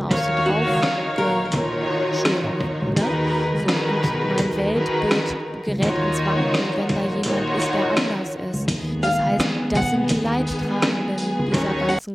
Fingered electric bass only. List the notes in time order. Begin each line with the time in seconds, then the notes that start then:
0.11 D#2
0.67 C#2
1.18 A#1
1.54 A#1
2.82 C#2
2.97 D#2
3.53 C#2
4.04 B1
4.40 D#2
5.68 C#2
5.82 D#2
6.39 C#2
6.90 A#1
7.26 A#1
8.53 C#2
8.68 D#2
9.25 C#2
9.76 B1
10.11 D#2
11.39 C#2
11.54 D#2